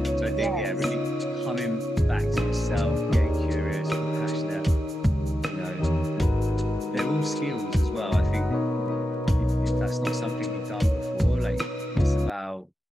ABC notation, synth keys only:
X:1
M:4/4
L:1/16
Q:"Swing 16ths" 1/4=78
K:B
V:1 name="Synth keys"
[C,B,D^Ec]2 z2 [C,B,DEc]4- [C,B,DEc] z3 [A,,A,=DG=c]2 [A,,A,DG=d]2 | [D,D=GAc]2 z2 [D,DGAc]4- [D,DGAc] z4 z [D,DGAc]2 | [G,DFAB]2 z2 [G,DFAB]4- [G,DFAB] c [Fda] [DBf] [B,,B,DAcd]2 [B,,B,DAcd]2 | [B,,B,DAc]2 z2 [B,,B,DAc]4- [B,,B,DAc] z4 z [C,B,D^Ec]2 |]